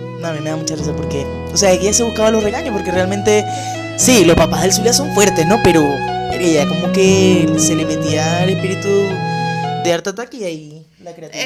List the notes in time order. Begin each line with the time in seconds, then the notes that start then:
Already playing: B2 B3 B4
0.23 D#4 D#5
0.50 F#4 C#5
0.77 E1 E2 B4
1.06 G#3
1.33 B3
1.60 E4 C#5
1.87 G#4 D#5
2.15 B4
2.42 G#4 E5
2.68 E4 G#5
2.94 A2 F#5
3.22 A3
3.48 C#4
3.74 E4 E5
3.99 B1 B2 D#5
4.27 B3
4.53 B4 F#5
4.78 F#4
5.04 B4 G#5
5.30 F#4
5.56 B4
5.81 F#4
6.07 B4 F#5
6.32 B3 E5
6.57 F#3 D#5
6.82 B3 C#5
7.05 G#1 G#2 B4
7.31 E3 C#5
7.57 B3 D#5
7.81 B4 C#5
8.06 A2 D#5
8.32 E3
8.58 C#4 E5
8.84 A4
9.10 B2 G#5
9.36 B3
9.63 A4 F#5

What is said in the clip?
no, a mí me da mucha risa porque, o sea, ella se buscaba los regaños porque realmente, sí, los papás del Zulia son fuertes, ¿no? Pero ella como que se le metía el espíritu de Art Attack y ahí la creatividad.